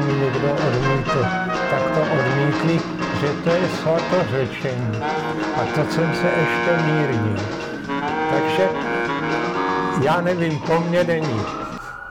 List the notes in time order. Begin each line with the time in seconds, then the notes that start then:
Already playing: C#3 C#5
0.00 D#3, snare
0.08 D#2 C#4 D#4 G#4 C5, kick, closed hi-hat, low conga, shekere
0.22 C#3 D#4 G#4 C5, muted fingered electric bass stroke, kick, shekere
0.33 D#2 D#3 A#3 D#4 F4 F#4 G#4 C5, kick, closed hi-hat, claves, shekere
0.46 closed hi-hat, shekere
0.56 F#3 A#3 F4 F#4 C5, muted fingered electric bass stroke, snare, closed hi-hat, high conga, shekere
0.70 D#2, snare, closed hi-hat, claves, shekere
0.81 C3 D#3 A#3 F4 F#4 C5, closed hi-hat, high conga, shekere
0.87 C5
0.94 closed hi-hat, shekere
1.05 A#1 F#3 A#3 D#4 F4 F#4 G#4 C5 D#5, open hi-hat, low conga, claves, shekere
1.10 D#3 D#5
1.18 A#1 F3, kick, snare, closed hi-hat, high conga, shekere
1.23 F#3 F#5
1.27 closed hi-hat, shekere
1.41 shekere
1.45 D#3 F#3 D#5
1.49 D#5, shekere
1.54 A#3 F4 F#4 C5, kick, snare, closed hi-hat, high conga, claves
1.59 C3 C5
1.67 C2 D#3 A#3 D#4 G#4 C5, closed hi-hat, low conga, shekere
1.78 D#2, closed hi-hat, high conga, claves, shekere
1.82 D#3
1.92 snare, closed hi-hat, high conga, shekere
2.02 G#2 F#3 A#3 F4 F#4 C5 C#5, kick, open hi-hat, low conga, shekere
2.06 C#3 C#5
2.16 F4 F#4 C5, muted fingered electric bass stroke, kick, snare, shekere
2.26 A#1 D#3 A#3 C#4 D#4 G#4 C5, kick, snare, high conga, claves, shekere
2.40 D#3, shekere
2.51 C#4 D#4 G#4 C5, muted fingered electric bass stroke, snare, high conga, shekere
2.63 A#1 F3, snare, claves, shekere
2.74 snare, shekere
2.89 D#3, shekere
2.98 F2 A#3 C#4 D#4 G#4 C5, muted clean electric guitar stroke, snare, low conga, claves, shekere
3.02 C5
3.12 F2, snare, high conga, shekere
3.24 D#3, snare, shekere
3.37 shekere
3.46 C3 C#4 D#4 G#4 C5 G#5, snare, high conga, claves, shekere
3.59 G#1 C#3 A#3 D#4 G#4 C5, snare, shekere
3.71 A#1 F5, snare, high conga, claves, shekere
3.85 shekere
3.95 D#2 D#4 G#4 C5 C#5, muted clean electric guitar stroke, snare, low conga, shekere
4.09 C#3 D#4 G#4 C5, muted fingered electric bass stroke, snare, shekere
4.19 D#2 A#2 D#3 F#3 G#3 C4, kick, crash, claves, shekere
4.34 kick, closed hi-hat
4.45 C2, closed hi-hat, shekere
4.58 A#1, snare, closed hi-hat, claves
4.68 F#3, muted fingered electric bass stroke, closed hi-hat, shekere
4.81 D#2 A#2 D#3 G#3 A#3, kick, closed hi-hat
4.93 G#3, closed hi-hat, claves, shekere
5.01 D#3
5.06 F#3, muted fingered electric bass stroke, snare, closed hi-hat
5.16 D#3, closed hi-hat, shekere
5.21 A#2
5.30 D#3, kick, closed hi-hat
5.35 G#2
5.40 A#2 D#3 G#3 A#3, snare, closed hi-hat, claves, shekere
5.53 D#3, kick, snare, closed hi-hat
5.57 F3
5.66 A#2 F#3, snare, closed hi-hat, claves, shekere
5.79 F#2, closed hi-hat
5.83 G#2
5.90 D#2 F3, kick, open hi-hat, shekere
6.00 A#2, closed hi-hat
6.13 A#1 A#2 C#3 D#3 G#3 C4, kick, closed hi-hat, claves, shekere
6.28 D#3, kick, closed hi-hat
6.39 G#1, closed hi-hat, shekere
6.52 F2 C#3, snare, closed hi-hat, claves
6.63 muted fingered electric bass stroke, closed hi-hat, shekere
6.75 A#1 A#2 D#3 G#3 C4, kick, snare
6.86 muted clean electric guitar stroke, open hi-hat, claves, shekere
7.01 muted fingered electric bass stroke, closed hi-hat
7.11 A#2 D#3, closed hi-hat, shekere
7.25 kick
7.34 A#2 C3 D#3 G#3 A#3, snare, closed hi-hat, claves, shekere
7.49 C#3, kick, snare, closed hi-hat
7.60 snare, closed hi-hat, claves, shekere
7.72 C#2 C#3, closed hi-hat
7.83 A#1, kick, closed hi-hat, shekere
7.88 C#3
7.97 D#3, closed hi-hat
8.01 D#3
8.07 D#2 A#2 D#3 F#3 G#3 C4, kick, closed hi-hat, claves, shekere
8.21 kick, closed hi-hat
8.32 C2 D#3, snare, closed hi-hat, shekere
8.45 A#1, snare, closed hi-hat, claves
8.56 F#3, muted fingered electric bass stroke, closed hi-hat, shekere
8.69 D#2 A#2 D#3 G#3 C4, kick, closed hi-hat
8.74 C#3
8.80 A#2 G#3, closed hi-hat, claves, shekere
8.94 F#3, muted fingered electric bass stroke, closed hi-hat
9.05 C#3 D#3, closed hi-hat, shekere
9.18 A#2 D#3, kick, closed hi-hat
9.29 A#2 D#3 G#3 C4, snare, closed hi-hat, claves, shekere
9.42 F3, kick, snare, closed hi-hat
9.54 F#2 F#3, closed hi-hat, claves, shekere
9.67 F#2, snare, closed hi-hat
9.77 D#2 F3, kick, open hi-hat, shekere
9.91 closed hi-hat
10.00 A#1 A#2 C#3 D#3 G#3 C4, kick, closed hi-hat, claves, shekere
10.15 D#3, kick, closed hi-hat
10.25 G#1, snare, closed hi-hat, shekere
10.39 F2 C#3, closed hi-hat, claves
10.50 muted fingered electric bass stroke, closed hi-hat, shekere
10.62 A#1 A#2 D#3 G#3 C#4, kick, snare
10.74 F3, snare, open hi-hat, claves, shekere
10.88 muted fingered electric bass stroke, closed hi-hat
10.97 A#2 D#3, closed hi-hat, shekere
11.12 kick
11.20 A#2 C3 D#3 G#3 C4, snare, closed hi-hat, claves, shekere
11.36 C#3, kick, snare, closed hi-hat
11.46 D#5, closed hi-hat, claves, shekere
11.60 C#2 C#3, closed hi-hat
11.71 A#1, kick, closed hi-hat, shekere